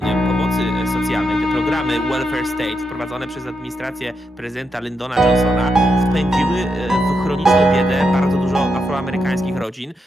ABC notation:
X:1
M:4/4
L:1/8
Q:1/4=50
K:B
V:1 name="Grand piano"
z8 | [Bdf] g a b [Bdg] a g2 |]
V:2 name="Grand piano" clef=bass
[B,,,F,B,D]8 | B,,, F, B, F, F,, F, B, F, |]
V:3 name="Viola"
D6 z2 | z8 |]